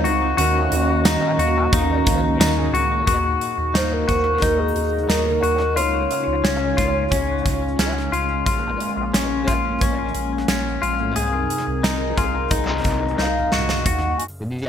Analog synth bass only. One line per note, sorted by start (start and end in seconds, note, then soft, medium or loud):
0.04 0.34 C#2 loud
0.38 0.68 D#2 loud
0.72 1.16 D#2 loud
1.38 1.68 D#2 loud
1.73 2.02 D#2 loud
2.07 2.36 C#2 medium
2.39 2.69 D#2 medium
2.73 3.03 C#2 loud
3.07 3.37 D#2 loud
3.58 3.73 D#2 medium
3.75 4.04 D#2 medium
4.08 4.38 D#2 medium
4.43 4.72 D#2 loud
4.76 5.06 D#2 medium
5.09 5.39 D#2 medium
5.43 5.78 D#2 medium
5.77 6.06 C#2 loud
6.27 6.42 C#2 medium
6.44 6.74 C#2 medium
6.78 7.08 C#2 medium
7.11 7.41 C#2 medium
7.46 7.75 C#2 medium
7.79 8.09 C#2 medium
8.12 8.42 C#2 medium
8.47 8.76 A#1 loud
8.97 9.12 A#1 medium
9.14 9.44 A#1 medium
9.48 9.78 A#1 medium
9.81 10.11 A#1 medium
10.15 10.45 A#1 medium
10.49 10.79 A#1 medium
10.83 11.12 A#1 loud
11.17 11.46 C2 loud
11.67 11.82 C2 medium
11.84 12.13 C2 medium
12.18 12.47 C2 medium
12.51 12.81 C2 medium
12.85 13.14 C2 medium
13.19 13.49 C2 medium
13.53 13.83 C2 medium
13.86 14.15 D#2 loud